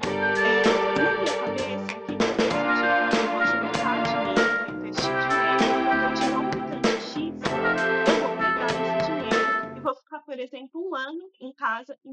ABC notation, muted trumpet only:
X:1
M:4/4
L:1/16
Q:"Swing 16ths" 1/4=97
K:Bblyd
V:1 name="Muted trumpet"
z g a2 z2 g z8 z | z B c2 z2 B z4 z B2 z2 | z G A2 z2 G z8 z | z B c2 z2 A z4 z A2 z2 |]